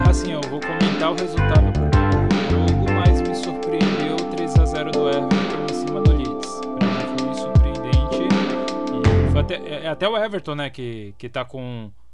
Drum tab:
HH |xxxxxxxxxxxxxxxx|xxxxxxxxxxxxxxxx|xxxxxxxxxxxxxxxx|----------------|
CP |----------------|----------------|----------------|x---------------|
SD |----o-------o---|----o-------o---|----o-------o---|o---------------|
FT |----------------|----------------|----------------|o---------------|
BD |o-------o-o-----|o-------o-------|o-------o-o-----|----------------|